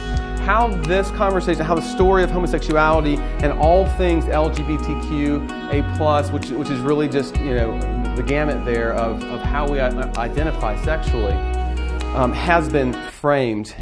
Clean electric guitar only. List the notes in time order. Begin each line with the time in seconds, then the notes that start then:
Already playing: F#4
0.61 A#4
0.83 G#4
1.77 F#4
2.93 E4
3.17 D#4
3.39 F#4
3.63 F#4
4.33 A#4
4.56 G#4
5.49 F#4
6.65 G#4
7.34 F#4
8.05 A#4
8.27 G#4
9.21 F#4
10.37 E4
10.61 D#4
10.83 F#4
11.07 F#4
11.77 A#4
12.01 G#4
12.93 F#4